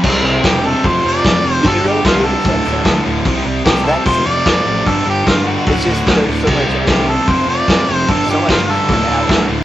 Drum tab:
CC |x-------|--------|--------|--------|
HH |--o-o-o-|o-o-o-o-|o-o-o-o-|o-o-o-o-|
SD |--o---o-|--o---o-|--o---o-|--o---o-|
BD |o-o-o-o-|o-o-o-o-|o-o-o-o-|o-o-o-o-|

CC |x-------|--------|
HH |--o-o-o-|o-o-o-o-|
SD |--o---o-|--o---o-|
BD |o-o-o-o-|o-o-o-o-|